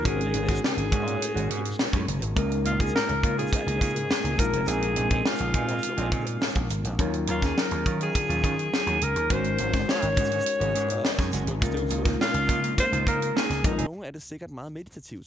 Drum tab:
HH |xxxx-xxxxxxx-xxx|xxxx-xxxxxxx-xxx|xxxx-xxxxxxx-xxx|xxxx-xxxxxxx-xxx|
SD |---oo-------o---|----o-------o---|----o-------o---|---oo-------o---|
BD |o--o--o------o--|o--o--o-o-o---o-|---o--o---o--o--|o--o--o-o-o-----|

HH |xxxx-xxxxxxx-xxx|xxxx-xxxxxxx-xxx|
SD |---oo-------oo--|---oo-------oo--|
BD |o--o--o------o--|o--o--o-o-o---o-|